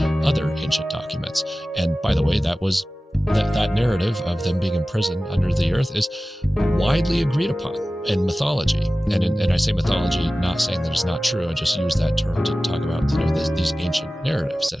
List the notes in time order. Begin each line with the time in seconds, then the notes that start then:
0.00 D#2 D#3 D#4 G4 C#5
0.05 C#5
0.69 D#5
1.26 C#5
2.08 C#2 A#4
3.15 G1
3.27 G#3 D#4
3.31 G#1 F4 C5 F5
3.98 D#5
4.14 C5
4.38 A#4
4.55 C5
4.96 A#4
5.21 G#4
5.37 G1 C5
6.44 G1
6.56 G#3 D#4
6.60 G#1 F4 G#4 C5
7.26 A#4
7.84 G#4
8.66 G#1 C5
9.07 G#2
9.48 G#1
9.85 A#2 G#3
9.89 A#1 C#4 C5 F5
10.55 D#5
10.71 C#5
10.96 A#4
11.12 C5
11.53 D#5
11.78 C#5
11.94 G#1 C5
12.35 A#2 G#3 C#4 G4
12.45 G#4
13.02 C#2
13.12 D#3 C#4
13.16 D#2 E4 G4 C#5
13.84 D#5
14.41 C#5